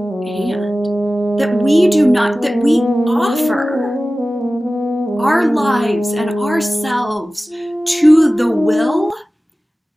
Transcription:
french horn
Already playing: G#3
0.11 F#3
0.52 G#3
2.35 B3
2.53 A#3
2.76 B3
2.94 A#3
3.16 B3
3.34 D#4
3.54 C#4
3.76 B3
3.95 C#4
4.18 B3
4.40 A#3
4.61 B3
5.08 G#3
5.33 A#3
5.57 G#3
7.49 F4
8.52 D#4
8.95 F4

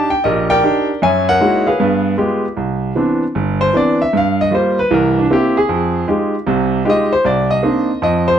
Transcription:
grand piano
Already playing: D4 D#4 G4
0.10 G5
0.24 A#1 G4 A#4 D#5
0.50 A#4 D5 G5
0.63 D4 D#4 G4
1.02 F#2 C#5 E5 G#5
1.29 A#4 C#5 F#5
1.40 G#3 A#3 D#4 E4 F#4
1.67 G#4 B4 F5
1.80 G2 B3
2.18 G#3 B3 F4 G4
2.57 C2
2.95 E3 B3 C4 D4
3.35 G1
3.61 C5
3.73 E3 B3 C4 D4 D5
4.02 E5
4.13 G2 F5
4.41 D#5
4.51 G3 A#3 F4 C5
4.79 B4
4.91 C2 E3 A#4
5.19 D4
5.30 A#3 C4 E4 G4
5.57 G#4
5.69 F2
6.08 G#3 D#4 F4 G4
6.47 C2 C3
6.85 G#3 D#4 F4 G4
6.90 D#5
7.13 C5
7.25 C2 D5
7.51 D#5
7.63 A#3 C4 D4 D#4
8.02 F2 D#5
8.28 C5

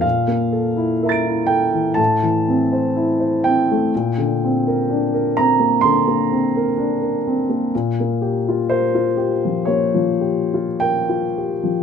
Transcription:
grand piano
0.01 A#2 F5
0.28 A#3
0.52 A4
0.77 E4
1.03 A#4 E5 A#5
1.09 A6 D7
1.27 E4
1.47 A4 G5
1.74 E3
1.94 A2 A5
2.23 E3
2.48 C4
2.73 C5
2.96 E4
3.20 C5
3.44 C4 G5
3.71 A3
3.95 A#2
4.18 D3
4.44 C4
4.67 A#4
4.90 D4
5.14 A#4
5.37 C4 A#5
5.60 A#3
5.81 D3 C6
6.07 A#3
6.32 C4
6.57 A#4
6.78 D4
7.02 A#4
7.27 C4
7.49 A#3
7.75 A#2
8.00 A#3
8.22 G4
8.49 F4
8.70 A#4 C5
8.95 F4
9.17 G4
9.45 F3
9.65 A#3 C#5
9.95 F3
10.21 G4
10.54 F4
10.80 A#4 G5
11.09 F4
11.38 G4
11.63 F3

